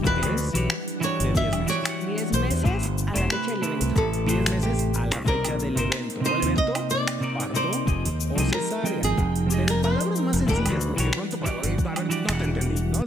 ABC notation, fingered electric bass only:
X:1
M:4/4
L:1/16
Q:"Swing 16ths" 1/4=92
K:Em
V:1 name="Fingered electric bass" clef=bass
E,,, D,,2 B,,, z3 G,,,2 E,,, z4 B,,, E,, | A,,, G,,,2 E,,, z3 C,, A,,,6- A,,, C,, | C,, _B,,,2 G,,, z3 _E,, z8 | =F,,, _E,,2 C,, z3 _A,,, F,,,4- F,,, z2 F,,, |
E,,, D,,2 B,,, z3 G,,, z3 E,,,4- E,,, |]